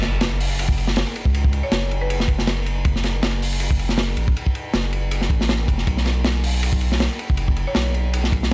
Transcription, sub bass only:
0.00 1.05 F#1 loud
1.25 1.62 C#2 loud
1.72 3.22 F#1 medium
3.23 4.16 F#1 medium
4.17 4.34 A1 medium
4.74 5.29 F#1 medium
5.30 5.67 A1 medium
5.68 5.85 F#1 loud
5.87 7.09 B1 loud
7.30 7.66 F#1 medium
7.76 8.53 B1 medium

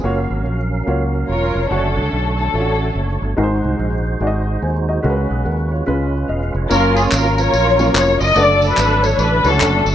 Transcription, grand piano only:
0.04 0.56 A#3 medium
0.04 0.56 F4 medium
0.04 0.56 F#4 medium
0.04 0.57 C#5 medium
0.86 1.39 A#3 medium
0.86 1.39 F4 medium
0.86 1.39 F#4 medium
0.86 1.40 C#5 medium
1.70 2.23 D3 medium
1.70 2.22 A3 medium
1.70 2.23 F#4 medium
1.70 2.23 C#5 medium
2.54 3.06 D3 medium
2.54 3.06 A3 medium
2.54 2.61 F4 soft
2.54 3.07 C#5 medium
2.60 3.09 F#4 medium
3.37 4.01 G#2 medium
3.37 3.89 G#3 medium
3.37 3.89 D#4 medium
3.37 3.89 F#4 medium
3.37 3.44 A#4 medium
3.43 3.92 C5 medium
4.21 4.73 G#3 medium
4.21 4.73 D#4 medium
4.21 4.63 F#4 medium
4.21 4.28 D5 medium
4.27 4.65 D#5 medium
4.63 4.88 C5 soft
4.63 4.87 G#5 medium
4.89 5.03 F#4 medium
4.89 5.28 D#5 medium
5.03 5.68 C#3 medium
5.03 5.56 G#3 medium
5.03 5.56 C#4 medium
5.03 5.46 F#4 medium
5.03 5.11 A#4 medium
5.10 5.48 B4 medium
5.45 5.70 A#4 soft
5.45 5.70 F#5 medium
5.71 5.86 F4 soft
5.71 6.11 C#5 medium
5.87 6.51 C#3 medium
5.87 6.39 G#3 medium
5.87 6.39 C#4 medium
5.87 6.39 F4 medium
5.87 6.39 B4 medium
6.29 6.67 D#5 medium
6.70 7.22 F#3 medium
6.70 7.22 A#3 medium
6.70 7.22 C#4 medium
6.70 7.22 F4 medium
6.70 7.22 C#5 medium
7.79 8.16 F#3 medium
7.79 8.15 A#3 medium
7.79 8.15 C#4 medium
7.79 8.15 F4 medium
7.79 8.16 C#5 medium
8.35 8.87 A3 medium
8.35 8.87 D4 medium
8.35 8.88 F#4 medium
8.35 8.42 B4 medium
8.41 8.90 D5 medium
9.44 9.81 D3 medium
9.44 9.80 A3 medium
9.44 9.49 E4 medium
9.44 9.81 C#5 medium
9.50 9.83 F#4 medium

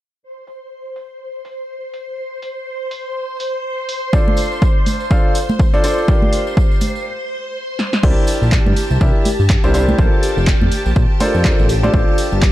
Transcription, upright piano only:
4.13 5.08 D4 medium
4.13 5.08 F4 medium
4.13 5.08 A4 medium
4.13 5.08 C5 medium
4.13 5.08 D5 medium
5.11 5.36 D4 medium
5.11 5.36 F4 medium
5.11 5.36 A4 medium
5.11 5.36 C5 medium
5.11 5.36 F5 medium
5.74 5.82 D4 medium
5.74 5.82 F4 medium
5.74 5.82 A4 medium
5.74 5.82 C5 medium
5.74 5.82 D5 loud
5.84 6.06 D4 medium
5.84 6.06 F4 medium
5.84 6.06 A4 medium
5.84 6.06 C5 medium
5.84 6.06 D5 loud
6.08 7.06 D4 medium
6.08 7.06 F4 medium
6.08 7.06 G4 medium
6.08 7.06 A#4 medium
6.08 7.06 D5 medium
8.03 8.99 D4 medium
8.03 8.99 E4 medium
8.03 8.99 G4 medium
8.03 8.99 A#4 medium
8.03 8.99 C5 medium
9.01 9.27 D4 medium
9.01 9.27 E4 medium
9.01 9.27 G4 medium
9.01 9.27 A#4 medium
9.01 9.27 E5 medium
9.64 9.73 D4 medium
9.64 9.73 E4 medium
9.64 9.73 G4 medium
9.64 9.73 A#4 medium
9.64 9.73 C5 loud
9.74 9.96 D4 medium
9.74 9.96 E4 medium
9.74 9.96 G4 medium
9.74 9.96 A#4 medium
9.74 9.96 C5 loud
9.99 11.18 D4 medium
9.99 11.18 F4 medium
9.99 11.18 A4 medium
9.99 11.18 A#4 medium
9.99 11.18 C5 medium
11.20 11.42 D4 medium
11.20 11.42 F4 medium
11.20 11.42 A4 medium
11.20 11.42 A#4 medium
11.20 11.42 C5 loud
11.45 11.62 D4 medium
11.45 11.62 F4 medium
11.45 11.62 A4 medium
11.45 11.62 A#4 medium
11.45 11.62 C5 loud
11.83 11.92 D4 medium
11.83 11.92 F4 medium
11.83 11.92 A4 medium
11.83 11.92 C5 medium
11.83 11.92 D5 loud
11.94 12.51 D4 medium
11.94 12.51 F4 medium
11.94 12.51 A4 medium
11.94 12.51 C5 medium
11.94 12.51 D5 medium

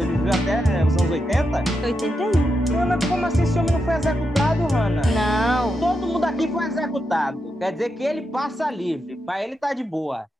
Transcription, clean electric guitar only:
0.00 2.35 B2 medium
0.00 1.00 F#3 medium
0.00 0.66 A3 medium
0.00 0.33 D4 medium
0.33 1.34 D4 medium
0.67 1.68 A3 medium
1.01 3.71 F#3 medium
1.34 2.02 D4 medium
1.68 2.70 A3 medium
2.02 2.36 D4 medium
2.36 5.02 B2 medium
2.36 3.02 D4 medium
2.70 3.37 A3 medium
3.02 4.04 D4 medium
3.37 4.38 A3 soft
3.71 5.05 F#3 medium
4.04 4.71 D4 medium
4.38 5.07 A3 medium
4.72 5.10 D4 medium
5.03 9.23 B2 medium
5.03 9.24 F#3 medium
5.08 9.25 A3 medium
5.08 9.26 D4 medium

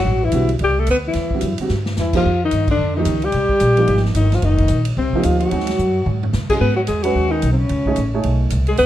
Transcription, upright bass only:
0.05 0.32 A1 medium
0.32 0.59 B1 medium
0.61 0.87 C2 medium
0.87 1.14 D2 medium
1.15 1.41 E2 medium
1.42 1.58 F#2 medium
1.59 muted upright bass stroke soft
1.70 1.96 G2 medium
1.97 2.23 E2 medium
2.25 2.51 F2 medium
2.52 2.78 G2 medium
2.79 3.05 F2 medium
3.06 3.32 C#2 medium
3.34 3.49 C2 medium
3.49 muted upright bass stroke soft
3.61 3.87 A#1 medium
3.88 4.14 G#1 medium
4.15 4.41 G1 medium
4.42 4.69 F1 medium
4.70 4.96 A#1 medium
4.97 5.12 C2 medium
5.13 muted upright bass stroke soft
5.24 5.51 D2 medium
5.52 5.78 D#2 medium
5.79 6.05 F#2 medium
6.06 6.33 G#2 medium
6.34 6.60 C3 medium
6.61 6.87 G#2 medium
6.89 7.15 E2 medium
7.15 7.42 D#2 medium
7.43 7.69 B1 medium
7.69 7.96 C#2 medium
7.97 8.24 A1 medium
8.25 8.51 B1 medium
8.52 8.78 C2 medium
8.79 8.86 C#2 medium

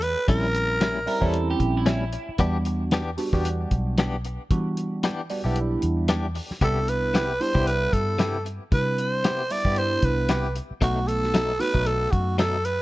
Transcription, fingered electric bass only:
0.00 0.15 E2 loud
0.29 1.06 A#1 medium
1.22 1.54 E2 medium
1.60 2.16 A#1 loud
2.29 muted fingered electric bass stroke soft
2.39 3.17 E2 medium
3.33 3.65 E2 medium
3.72 4.37 B1 loud
4.51 5.28 E3 medium
5.45 5.76 B1 loud
5.83 6.39 E2 medium
6.51 muted fingered electric bass stroke soft
6.61 7.39 C2 medium
7.55 7.87 C2 medium
7.93 8.58 G2 loud
8.72 9.49 C3 medium
9.65 9.97 G2 medium
10.03 10.59 C2 loud
10.71 muted fingered electric bass stroke soft
10.82 11.59 B1 medium
11.75 12.06 B1 medium
12.13 12.78 F#2 loud

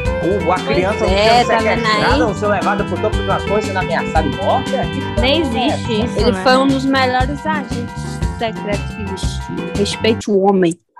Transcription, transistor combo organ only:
0.00 2.07 G5 medium
0.06 2.09 F5 medium
0.06 4.12 A5 medium
2.11 6.15 B4 medium
2.11 6.15 G5 medium
4.16 6.17 B5 medium
6.18 8.20 B4 medium
6.18 10.21 F5 medium
6.18 8.20 G5 medium
8.21 10.21 A4 medium
8.21 10.21 G5 medium

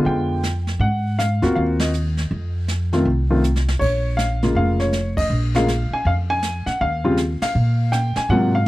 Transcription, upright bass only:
0.05 0.77 F2 medium
0.79 1.38 G#2 medium
1.42 1.55 D#2 medium
1.56 2.27 D#2 medium
2.31 3.02 F2 medium
3.05 3.77 C2 medium
3.81 4.52 A#1 medium
4.55 5.26 F1 medium
5.30 5.87 A#1 medium
5.91 muted upright bass stroke soft
6.05 6.62 F2 medium
6.66 muted upright bass stroke soft
6.81 7.38 D#2 medium
7.41 muted upright bass stroke soft
7.55 8.12 A#2 medium
8.17 muted upright bass stroke soft
8.29 8.68 G#2 medium

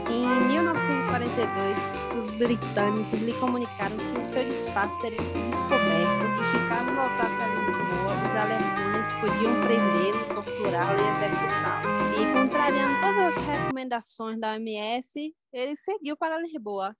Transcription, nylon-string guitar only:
0.05 0.73 D3 medium
0.05 0.73 G#3 medium
0.05 0.74 D4 medium
0.05 0.74 F4 medium
0.74 muted nylon-string guitar stroke medium
1.08 1.25 D3 soft
1.08 1.25 G#3 medium
1.08 1.25 D4 soft
1.08 1.24 F4 medium
1.25 1.43 G#3 medium
1.25 1.42 D4 medium
1.25 1.42 F4 medium
1.42 2.10 B2 medium
1.42 2.10 D3 medium
1.42 2.11 G3 medium
1.42 2.10 B3 medium
1.42 2.12 G4 medium
2.11 muted nylon-string guitar stroke medium
2.45 2.61 D3 medium
2.45 2.62 G3 medium
2.45 2.61 B3 soft
2.45 2.61 G4 medium
2.62 2.80 D3 medium
2.62 2.79 G3 medium
2.62 2.79 B3 medium
2.62 2.78 G4 medium
2.79 3.46 C3 medium
2.79 3.46 D#3 medium
2.79 3.46 G3 medium
2.79 3.47 C4 medium
2.79 3.47 G4 medium
3.47 muted nylon-string guitar stroke medium
3.81 3.98 D#3 soft
3.81 3.98 G3 medium
3.81 3.98 C4 medium
3.81 3.97 G4 medium
3.98 4.15 D#3 medium
3.98 4.16 G3 medium
3.98 4.15 C4 medium
3.98 4.15 G4 medium
4.15 4.84 F3 medium
4.15 4.83 A#3 medium
4.15 4.84 D4 medium
4.15 4.85 F4 medium
4.84 muted nylon-string guitar stroke medium
5.18 5.34 F3 medium
5.18 5.35 A#3 soft
5.18 5.35 D4 medium
5.18 5.34 F4 medium
5.35 5.52 A#3 medium
5.35 5.52 D4 medium
5.35 5.51 F4 medium
5.51 6.19 C3 medium
5.51 6.19 F3 medium
5.51 6.19 G#3 medium
5.51 6.20 C4 medium
5.51 6.20 F4 medium
6.20 muted nylon-string guitar stroke medium
6.53 6.70 F3 soft
6.53 6.71 G#3 medium
6.53 6.70 C4 medium
6.53 6.69 F4 medium
6.70 6.88 F3 soft
6.70 6.88 G#3 medium
6.70 6.88 C4 medium
6.70 6.87 F4 medium
6.87 7.55 B2 medium
6.87 7.55 D3 medium
6.87 7.56 G3 medium
6.87 7.56 B3 medium
6.87 7.56 G4 medium
7.56 muted nylon-string guitar stroke medium
7.90 8.07 D3 medium
7.90 8.07 G3 medium
7.90 8.07 B3 medium
7.90 8.07 G4 medium
8.08 8.25 D3 medium
8.08 8.25 G3 medium
8.08 8.25 B3 medium
8.08 8.24 G4 medium
8.24 8.92 C3 medium
8.24 8.92 D#3 medium
8.24 8.93 G3 medium
8.24 8.92 C4 medium
8.24 8.94 G4 medium
8.93 muted nylon-string guitar stroke medium
9.27 9.44 G#3 medium
9.27 9.44 C4 medium
9.27 9.44 D#4 medium
9.27 9.43 G#4 medium
9.44 9.60 G#3 medium
9.44 9.61 C4 medium
9.44 9.61 D#4 medium
9.44 9.61 G#4 medium
9.60 10.28 D3 medium
9.60 10.29 G#3 medium
9.60 10.30 C4 medium
9.60 10.30 F4 medium
10.30 muted nylon-string guitar stroke medium
10.64 10.80 G3 medium
10.64 10.81 B3 medium
10.64 10.79 F4 medium
10.81 10.98 B3 medium
10.81 10.97 F4 medium
10.96 11.65 C3 medium
10.96 11.64 D#3 medium
10.96 11.65 G3 medium
10.96 11.65 C4 medium
10.96 11.66 G4 medium
11.65 muted nylon-string guitar stroke medium
11.99 12.16 G#3 medium
11.99 12.16 C4 medium
11.99 12.16 D#4 medium
11.99 12.15 G#4 medium
12.16 12.33 G#3 medium
12.16 12.34 C4 medium
12.16 12.34 D#4 medium
12.16 12.33 G#4 medium
12.33 13.01 D3 medium
12.33 13.02 G#3 medium
12.33 13.02 C4 medium
12.33 13.02 F4 medium
13.02 muted nylon-string guitar stroke medium
13.36 13.52 G3 medium
13.36 13.53 B3 medium
13.36 13.52 F4 medium
13.53 13.71 B3 medium
13.53 13.70 F4 medium

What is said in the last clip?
Em 1942, os britânicos lhe comunicaram que o seu disfarce teria sido descoberto e que caso voltasse a Lisboa, os alemães podiam prendê-lo, torturá-lo e executá-lo. E contrariando todas as recomendações da OMS, ele seguiu para Lisboa.